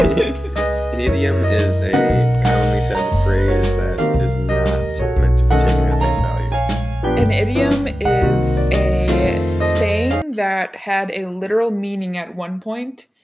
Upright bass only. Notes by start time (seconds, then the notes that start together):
0.05 C#2
1.07 F#2
1.91 muted upright bass stroke
2.10 B1
2.94 muted upright bass stroke
3.12 F#1
4.14 C2
4.81 D#2
4.98 A#1
5.16 B1
6.18 A#1
7.19 G1
7.87 D2
8.05 B1
8.21 C2
9.23 F2